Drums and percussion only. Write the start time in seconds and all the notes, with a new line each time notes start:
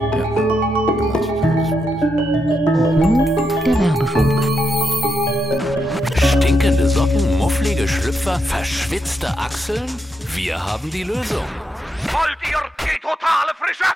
0.00 kendang slap
0.13 kendang high
0.25 kendang slap
0.38 kendang high
0.50 kendang slap
0.89 kendang high
1.15 kendang high, kendang low
1.43 kendang low
1.58 kendang slap
2.19 kendang slap
2.34 kendang low
2.52 kendang slap
2.85 kendang slap
3.20 kendang slap
3.38 kendang high, kendang low
3.57 kendang slap
3.76 kendang high
4.16 kendang low
4.38 kendang slap
4.81 kendang slap
5.04 kendang low
5.28 kendang low
5.52 kendang high
5.77 kendang high
6.03 kendang low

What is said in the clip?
Ja. Ja. Im wahrsten Sinne des Wortes. Nun der Werbefunk. Stinkende Socken, mufflige Schlüpfer, verschwitzte Achseln? Wir haben die Lösung. Wollt ihr die totale Frische?